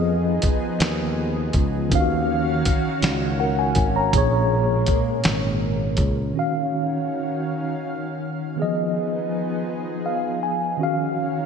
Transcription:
0.00 0.39 F2 loud
0.00 1.86 F3 medium
0.00 1.89 F3 medium
0.00 1.87 B3 medium
0.00 1.89 B3 medium
0.00 1.89 D#4 medium
0.00 1.88 G#4 medium
0.00 1.89 G#4 medium
0.00 1.89 D#5 medium
0.42 muted fretless electric bass stroke medium
0.42 kick medium
0.42 closed hi-hat medium
0.80 1.50 D#2 loud
0.80 snare loud
0.80 closed hi-hat medium
1.53 1.88 C#2 medium
1.53 kick medium
1.53 closed hi-hat medium
1.89 2.61 D#2 loud
1.89 4.08 D#3 medium
1.89 4.11 D#3 medium
1.89 6.31 C#4 medium
1.89 4.09 C#4 medium
1.89 4.11 F#4 medium
1.89 4.11 F5 medium
1.89 kick loud
1.89 closed hi-hat medium
1.93 1.99 F4 medium
1.93 3.38 F5 medium
2.00 4.14 F#4 medium
2.65 muted fretless electric bass stroke medium
2.65 kick medium
2.65 closed hi-hat medium
3.02 3.73 C#2 loud
3.02 snare loud
3.02 closed hi-hat medium
3.40 3.57 A#4 medium
3.40 3.57 F#5 medium
3.59 3.93 G#5 medium
3.75 4.10 G#1 medium
3.75 kick medium
3.75 closed hi-hat medium
3.96 4.16 C#5 medium
3.96 4.31 A#5 medium
4.12 4.84 A#1 medium
4.12 6.31 A#2 medium
4.12 6.34 G#3 medium
4.12 6.31 A#3 medium
4.12 6.34 A#3 medium
4.12 6.32 G#4 medium
4.12 kick loud
4.12 closed hi-hat medium
4.18 6.34 C#5 medium
4.86 muted fretless electric bass stroke soft
4.86 kick medium
4.86 closed hi-hat medium
5.24 5.95 G#1 loud
5.24 snare loud
5.24 closed hi-hat medium
5.97 6.32 C#2 medium
5.97 kick medium
5.97 closed hi-hat medium
6.34 8.53 D#3 medium
6.34 8.56 D#3 medium
6.34 8.54 C#4 medium
6.34 8.56 C#4 medium
6.34 8.55 F#4 medium
6.34 8.55 F5 medium
6.39 8.55 F5 medium
8.56 8.63 D#3 medium
8.56 10.78 F3 medium
8.56 10.78 B3 medium
8.56 10.76 B3 medium
8.56 10.78 D#4 medium
8.56 10.78 G#4 medium
8.56 10.77 G#4 medium
8.62 10.78 F3 medium
8.62 10.78 D#5 medium
10.06 10.40 F5 medium
10.43 10.77 G#5 medium
10.77 11.46 D#3 medium
10.77 11.46 C#4 medium
10.77 11.46 F#4 medium
10.81 11.46 D#3 medium
10.81 11.46 F#4 medium
10.81 11.46 F5 medium

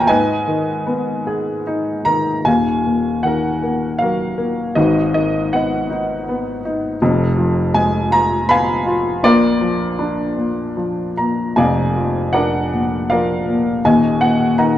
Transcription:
0.00 0.11 D#2 medium
0.00 0.11 A#2 medium
0.00 0.11 A#4 medium
0.00 0.11 C#5 medium
0.00 0.11 G5 loud
0.00 0.07 G#5 medium
0.00 0.02 A#5 loud
0.00 0.11 A#5 medium
0.07 2.42 G#2 medium
0.07 1.62 B4 medium
0.07 1.62 D#5 medium
0.07 1.61 G#5 medium
0.48 2.02 D#3 medium
0.86 2.42 B3 medium
1.27 2.43 G#4 medium
1.67 2.44 D#4 medium
2.05 2.45 D#3 medium
2.05 2.47 A#5 loud
2.45 4.73 D#1 medium
2.45 4.73 D#2 medium
2.45 3.60 F5 medium
2.45 3.26 G#5 medium
2.86 4.35 A#2 soft
3.23 4.73 D#3 soft
3.23 4.01 A#4 medium
3.23 4.03 F#5 medium
3.63 4.36 A#3 soft
3.99 4.75 F#3 soft
3.99 4.74 A#4 medium
3.99 4.78 F5 medium
4.38 4.75 A#3 medium
4.75 6.96 G#1 medium
4.75 6.96 G#2 medium
4.75 5.87 F#4 medium
4.75 5.54 B4 soft
4.75 5.13 D#5 medium
5.14 6.60 D#3 soft
5.14 5.54 D#5 medium
5.53 6.27 B3 soft
5.53 6.62 B4 soft
5.53 6.62 D#5 soft
5.53 6.23 F#5 medium
5.90 6.64 D#4 soft
6.29 6.99 B3 medium
6.65 7.00 D#4 medium
7.02 9.20 F1 medium
7.02 9.20 F2 medium
7.38 8.82 F3 medium
7.74 9.20 G#3 medium
7.74 8.12 G#5 medium
8.11 8.85 F4 medium
8.11 8.50 A#5 loud
8.49 9.22 B3 soft
8.49 9.21 F5 medium
8.49 9.21 G#5 medium
8.49 9.26 B5 loud
8.86 9.23 F4 medium
9.23 11.52 A#1 medium
9.23 10.36 A#2 medium
9.23 11.13 F4 medium
9.23 11.13 A#4 medium
9.23 11.12 D5 medium
9.61 10.75 F3 soft
9.99 11.52 D4 soft
10.37 11.17 A#2 soft
10.77 11.95 F3 soft
11.17 12.68 A#2 soft
11.17 11.58 A#5 medium
11.56 13.80 F1 medium
11.56 13.80 F2 medium
11.56 12.33 D5 medium
11.56 12.69 F5 medium
11.56 12.36 G#5 medium
11.96 13.10 F3 soft
12.33 13.80 D4 soft
12.33 13.10 A#4 soft
12.33 13.09 D5 soft
12.33 13.11 F#5 medium
12.73 13.47 A#2 soft
13.10 13.82 F3 soft
13.10 13.80 A#4 medium
13.10 13.80 D5 medium
13.10 13.86 F5 medium
13.49 13.83 A#2 medium
13.85 14.77 D#1 medium
13.85 14.77 D#2 medium
13.85 14.57 D#5 medium
13.85 14.22 G#5 medium
14.21 14.77 A#2 medium
14.21 14.57 F#5 medium
14.58 14.77 D#3 soft
14.58 14.77 D#5 medium
14.58 14.77 F#5 medium
14.58 14.77 A#5 medium

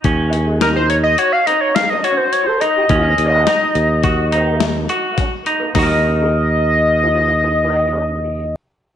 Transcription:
0.04 1.15 D#2 medium
0.04 0.46 C#4 medium
0.04 kick medium
0.04 closed hi-hat medium
0.33 closed hi-hat medium
0.61 1.03 D#4 medium
0.61 0.68 A#4 medium
0.61 0.68 F6 medium
0.61 snare loud
0.61 closed hi-hat medium
0.76 0.89 C5 medium
0.76 0.89 G6 medium
0.90 0.96 C#5 medium
0.90 0.96 G#6 medium
0.90 closed hi-hat medium
1.04 1.20 D#5 medium
1.04 1.20 A#6 medium
1.18 1.39 F#4 medium
1.18 1.34 C#5 medium
1.18 1.34 G#6 medium
1.18 closed hi-hat medium
1.32 1.48 F5 medium
1.32 1.48 C7 medium
1.46 1.88 D#4 medium
1.46 1.62 D#5 medium
1.46 1.62 A#6 medium
1.46 closed hi-hat medium
1.61 1.76 C#5 medium
1.61 1.76 G#6 medium
1.75 1.91 F5 loud
1.75 1.91 C7 loud
1.75 snare loud
1.75 closed hi-hat medium
1.89 2.05 D#5 loud
1.89 2.05 A#6 loud
2.04 2.45 F#4 medium
2.04 2.19 C#5 medium
2.04 2.19 G#6 medium
2.04 closed hi-hat medium
2.17 2.34 C5 medium
2.17 2.34 G6 medium
2.32 2.48 C#5 medium
2.32 2.48 G#6 medium
2.32 closed hi-hat medium
2.46 2.62 C5 medium
2.46 2.62 G6 medium
2.60 2.82 D#4 medium
2.60 5.18 D#5 loud
2.60 5.18 A#6 loud
2.60 closed hi-hat medium
2.89 3.15 D#2 medium
2.89 3.31 C#4 medium
2.89 kick loud
2.89 closed hi-hat medium
3.18 3.44 D#2 medium
3.18 closed hi-hat medium
3.47 3.88 D#4 medium
3.47 snare loud
3.47 closed hi-hat medium
3.75 4.86 D#2 medium
3.75 closed hi-hat medium
4.03 4.25 F#4 medium
4.03 kick medium
4.03 snare soft
4.03 closed hi-hat medium
4.32 4.74 D#4 medium
4.32 closed hi-hat medium
4.60 snare loud
4.60 closed hi-hat medium
4.89 5.31 F#4 medium
4.89 closed hi-hat medium
5.18 kick loud
5.18 snare soft
5.18 closed hi-hat medium
5.46 5.67 D#4 medium
5.46 closed hi-hat medium
5.75 8.56 D#2 medium
5.75 8.56 D#4 medium
5.75 5.86 F#4 medium
5.75 8.56 D#5 loud
5.75 8.56 A#6 loud
5.75 kick medium
5.75 snare medium
5.75 open hi-hat medium
5.83 8.56 A#4 medium
5.83 8.56 D#5 medium

